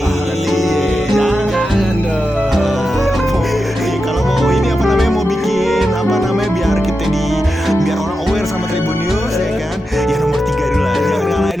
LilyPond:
<<
  \new Staff \with { instrumentName = "String section" } { \time 4/4 \key d \major \tempo 4 = 146 << { e'''1~ | e'''2. dis'''4 | c'''1~ | c'''1~ |
c'''1 | fis'''1 | r1 | } \\ { <cis'' fis''>2. <c'' aes''>4 | <a' g''>2. <ais' fis''>4 | <a' f''>1 | <cis'' fis''>2. <c'' aes''>4 |
<a' g''>1 | <fis'' cis'''>1 | r1 | } >> }
  \new Staff \with { instrumentName = "Flugelhorn" } { \time 4/4 \key d \major r4 fis'4. gis'4 c''8 | r4. e''8 d''8 b'8 cis''8 c''8 | b'8 d'8 f'8 a'8 b'8 a'8 f'8 g'8 | fis'8 g'8 a'8 bes'8 a'8 fis'8 g'8 e'8 |
d'8 cis'8 d'8 ees'8 e'4. r8 | r1 | a'4 b'2 g'4 | }
  \new Staff \with { instrumentName = "Nylon-string guitar" } { \time 4/4 \key d \major << { <cis' d' a'>4 <cis' d' a'>4 r8 <gis c' d'>4. | <g d' e'>4. r8 <g d' e'>4 <cis' dis' ais'>8 <f c' d'>8~ | <f c' d'>4 <f c' d'>4 r8 <f c' d'>4 <fis a cis'>8~ | <fis a cis'>4 <fis a cis'>4 r8 <gis c' d'>4. |
<g d' e'>8 r8 <g d' e'>4 r8 <g d' e'>4 <d' fis' cis''>8~ | <d' fis' cis''>4 <d' fis' cis''>4 r8 <d' fis' cis''>4. | <d' a' cis''>8 r8 <d' a' cis''>4 r8 <d' a' cis''>4 <g d' fis'>8 | } \\ { fis2 fis4 r4 | a,2 e4 r4 | a,2 a,2 | d2 a,4 r4 |
a,2 e2 | a2 a2 | b2 fis2 | } >> }
  \new Staff \with { instrumentName = "Upright bass" } { \clef bass \time 4/4 \key d \major fis,2 a,,4 bes,,4 | a,,2 e,4 fis,,4 | a,,2 c,2 | d,2 a,,4 bes,,4 |
a,,2 e,2 | a,,2 a,,2 | b,,2 fis,2 | }
  \new DrumStaff \with { instrumentName = "Drums" } \drummode { \time 4/4 <hh bd>8 hh8 <hh ss>8 <hh bd>8 <hh bd>8 <hh ss>8 hh8 <hh bd>8 | <hh bd ss>8 hh8 hh8 <hh bd>8 <hh bd ss>8 hh8 hh8 <hh bd ss>8 | <hh bd>8 hh8 <hh ss>8 <hh bd>8 <hh bd>8 <hh ss>8 hh8 <hh bd>8 | <hh bd ss>8 hh8 hh8 <hh bd>8 <hh bd ss>8 hh8 hh8 <hh bd ss>8 |
<hh bd>8 hh8 <hh ss>8 <hh bd>8 <hh bd>8 <hh ss>8 hh8 <hh bd>8 | <hh bd ss>8 hh8 hh8 <hh bd>8 <hh bd ss>8 hh8 hh8 <hh bd ss>8 | <hh bd>8 hh8 <hh ss>8 hh8 <hh bd>8 <hh ss>8 hh8 <hh bd>8 | }
>>